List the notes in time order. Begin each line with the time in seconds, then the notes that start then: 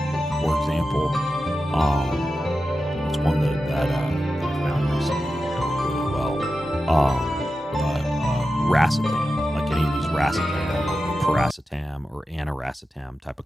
Already playing: F2 D3 C4 D4 G4 A4 G5 A5
0.13 D4
0.30 D2 B5
0.48 C6
0.80 C2
1.12 C4 B4 D6
1.46 F2 D4
1.79 F4 A5
2.11 E2 E4
2.44 F2 C4 C5
2.78 D4
2.95 D2
3.10 F4
3.32 A5
3.44 C2
3.76 C4
4.10 F2 D4
4.43 F4
4.75 D2 E4
5.07 E2 E3 C4 C5
5.12 B5
5.42 D4
5.58 C2 C6
5.78 D6
6.07 G1
6.40 C4 E6
6.73 E2 D4
7.06 E4 B5
7.39 C2 D4
7.72 D2 D3 A3 C4 A5
8.05 D4
8.22 B1 B5
8.40 C6
8.71 A1
9.04 C4 B4 D6
9.37 D2 D4
9.70 F4 E6
10.03 E2 E4
10.22 F6
10.34 F2 D#3 F3 G3 C4 D#4 G4
10.38 G4 D#6
10.69 D4
10.88 C6
11.35 A#1 D6